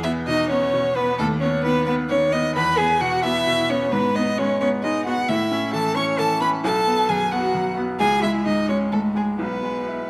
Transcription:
0.00 1.15 E2 medium
0.00 0.11 E5 loud
0.04 0.41 B3 medium
0.04 0.12 E4 medium
0.27 0.64 B2 medium
0.27 0.51 D#4 medium
0.27 0.49 D#5 loud
0.49 0.87 B3 medium
0.49 0.95 C#4 medium
0.49 0.97 C#5 loud
0.73 1.10 B2 medium
0.95 1.20 B3 medium
0.95 1.19 B3 medium
0.95 1.18 B4 loud
1.18 2.52 D#2 medium
1.18 1.40 A3 loud
1.18 1.27 A4 loud
1.41 1.78 B3 medium
1.41 1.49 C#4 medium
1.41 1.63 C#5 medium
1.64 2.01 D#3 medium
1.64 1.87 B3 medium
1.64 1.85 B4 loud
1.86 1.95 B3 medium
1.86 2.24 B3 medium
1.86 1.94 B4 loud
2.09 2.47 D#3 medium
2.09 2.19 C#4 medium
2.09 2.34 C#5 loud
2.32 2.56 B3 medium
2.32 2.41 D#4 medium
2.32 2.55 D#5 loud
2.55 3.89 E2 medium
2.55 2.80 B4 loud
2.55 2.79 B5 loud
2.78 3.15 B3 medium
2.78 3.00 G#4 loud
2.78 3.02 G#5 loud
3.01 3.38 B2 medium
3.01 3.25 F#4 loud
3.01 3.23 F#5 loud
3.24 3.61 B3 medium
3.24 3.71 E4 medium
3.24 3.71 E5 loud
3.47 3.84 B2 medium
3.69 3.93 B3 medium
3.69 3.92 C#4 medium
3.69 3.94 C#5 loud
3.92 5.25 G#2 medium
3.92 4.17 B3 medium
3.92 4.17 B4 loud
4.15 4.52 B3 medium
4.15 4.37 D#4 medium
4.15 4.40 D#5 loud
4.38 4.75 G#3 medium
4.38 4.60 C#4 medium
4.38 4.60 C#5 loud
4.60 4.97 B3 medium
4.60 4.68 C#4 loud
4.60 4.69 C#5 loud
4.83 5.20 G#3 medium
4.83 5.05 D#4 medium
4.83 5.05 D#5 medium
5.05 5.29 B3 medium
5.05 5.14 F#4 loud
5.05 5.30 F#5 loud
5.28 6.60 A2 medium
5.28 5.75 E4 medium
5.28 5.73 E5 loud
5.51 5.87 C#4 medium
5.73 6.10 E3 medium
5.73 5.97 A4 loud
5.73 5.96 A5 loud
5.96 6.33 C#4 medium
5.96 6.21 C#5 loud
5.96 6.05 C#6 loud
6.19 6.55 E3 medium
6.19 6.41 A4 loud
6.19 6.41 A5 loud
6.41 6.64 C#4 medium
6.41 6.49 B4 loud
6.41 6.49 B5 loud
6.64 7.96 B1 medium
6.64 7.12 A4 loud
6.64 7.11 A5 loud
6.87 7.23 B3 medium
7.09 7.46 F#2 medium
7.09 7.32 G#4 medium
7.09 7.33 G#5 loud
7.32 7.68 B3 medium
7.32 7.76 F#4 medium
7.32 7.77 F#5 loud
7.54 7.91 F#2 medium
7.77 8.00 B3 medium
7.99 9.36 C#2 medium
7.99 8.23 G#4 loud
7.99 8.21 G#5 loud
8.22 8.60 G#3 medium
8.22 8.47 E4 medium
8.22 8.31 E5 medium
8.45 8.83 G#2 medium
8.45 8.71 D#4 medium
8.45 8.68 D#5 medium
8.69 9.06 G#3 medium
8.69 8.91 C#4 medium
8.69 8.77 C#5 medium
8.92 9.30 G#2 soft
8.92 9.18 A3 medium
8.92 9.00 A4 medium
9.15 9.39 G#3 soft
9.15 9.38 G#3 medium
9.15 9.24 G#4 medium
9.39 10.08 B1 medium
9.39 10.09 B3 medium
9.39 10.09 B4 medium
9.63 10.01 G#3 soft
9.87 10.08 E4 soft

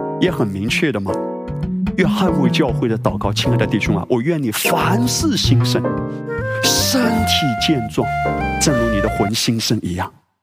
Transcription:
0.00 0.26 D#3 medium
0.00 0.39 D#3 medium
0.00 0.39 G#3 medium
0.00 0.39 C#4 medium
0.00 0.40 F#4 medium
0.00 0.40 A#4 medium
0.28 0.65 C#3 medium
0.68 0.77 F3 medium
1.08 1.59 F#3 medium
1.08 1.59 B3 medium
1.08 1.59 E4 medium
1.08 1.60 A4 medium
1.08 1.59 C#5 medium
1.48 1.61 D3 medium
1.63 1.86 F#3 loud
1.87 2.01 A3 loud
2.04 2.28 G#3 medium
2.27 2.78 F#3 medium
2.27 2.44 F#3 medium
2.27 2.78 B3 medium
2.27 2.78 E4 medium
2.27 2.78 A4 medium
2.27 2.78 C#5 medium
2.44 2.67 E3 medium
2.68 2.84 D3 medium
2.84 3.07 B2 medium
3.08 3.21 G#2 medium
3.23 3.46 A2 medium
3.44 3.60 B2 medium
3.44 3.96 F#3 medium
3.44 3.96 B3 medium
3.44 3.96 E4 soft
3.44 3.96 A4 medium
3.44 3.97 C#5 medium
3.63 3.85 C#3 medium
3.86 3.94 E3 loud
4.64 5.16 G3 medium
4.64 5.16 B3 medium
4.64 5.16 D#4 medium
4.64 5.16 F4 medium
4.64 5.17 A#4 medium
4.81 5.04 A#2 loud
5.05 5.19 D#2 medium
5.20 5.44 G2 medium
5.44 5.60 A#2 loud
5.60 5.92 B2 loud
5.84 6.35 D#3 medium
5.84 6.36 A3 medium
5.84 6.35 D4 medium
5.84 6.36 G4 medium
5.84 6.36 C5 medium
5.97 6.37 C3 medium
6.27 6.43 A#4 medium
6.38 6.77 A2 medium
6.38 6.83 C5 medium
6.64 6.77 D3 medium
6.64 6.77 G3 medium
6.64 6.77 C4 medium
6.64 6.77 F4 medium
6.64 6.77 A#4 medium
6.77 7.17 G2 medium
6.77 7.10 D5 medium
7.02 7.16 C3 medium
7.02 7.16 F3 medium
7.02 7.17 A#3 medium
7.02 7.17 D#4 medium
7.02 7.17 A4 medium
7.08 7.86 F5 medium
7.18 7.42 F2 medium
7.44 muted upright bass stroke soft
7.58 7.96 D#2 medium
7.97 8.36 D2 medium
7.97 8.42 F5 medium
8.25 8.76 D#3 medium
8.25 8.76 A3 medium
8.25 8.76 D4 medium
8.25 8.76 G4 medium
8.25 8.76 C5 medium
8.38 8.77 C2 medium
8.38 8.66 G5 medium
8.68 9.09 D5 medium
8.78 9.15 A#1 medium
9.08 9.29 F5 medium
9.16 9.29 A1 medium

